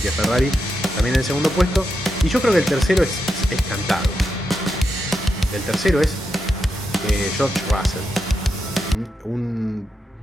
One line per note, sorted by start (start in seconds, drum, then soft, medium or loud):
0.08 crash medium
0.24 snare loud
0.24 crash medium
0.39 kick medium
0.39 crash medium
0.53 kick loud
0.53 crash medium
0.70 crash medium
0.84 snare loud
0.84 crash loud
0.99 kick medium
0.99 crash medium
1.15 kick loud
1.15 crash medium
1.30 crash medium
1.44 snare loud
1.44 crash medium
1.60 kick medium
1.60 crash medium
1.75 kick loud
1.75 crash medium
1.90 crash medium
2.05 snare loud
2.05 crash medium
2.20 kick loud
2.20 crash medium
2.36 crash medium
2.52 crash medium
2.67 snare loud
2.67 crash medium
2.82 kick medium
2.82 crash medium
2.97 kick loud
2.97 crash loud
3.13 crash medium
3.28 snare loud
3.28 crash medium
3.43 kick medium
3.43 crash medium
3.59 kick loud
3.59 crash medium
3.74 crash medium
3.89 snare loud
3.89 crash medium
4.05 kick medium
4.05 crash medium
4.20 kick loud
4.20 snare medium
4.51 snare loud
4.66 snare medium
4.81 kick loud
4.81 crash loud
5.12 snare loud
5.12 open hi-hat medium
5.27 kick medium
5.43 kick loud
5.43 open hi-hat medium
5.73 snare loud
5.73 open hi-hat medium
5.88 kick medium
6.04 kick medium
6.04 open hi-hat medium
6.34 snare loud
6.34 open hi-hat medium
6.49 kick medium
6.64 kick loud
6.64 open hi-hat medium
6.94 snare loud
7.09 kick loud
7.09 crash loud
7.55 snare loud
7.55 open hi-hat medium
7.70 kick medium
7.85 kick loud
7.85 open hi-hat medium
8.16 snare loud
8.16 open hi-hat medium
8.31 kick medium
8.46 kick loud
8.46 open hi-hat medium
8.76 snare loud
8.76 open hi-hat medium
8.92 kick medium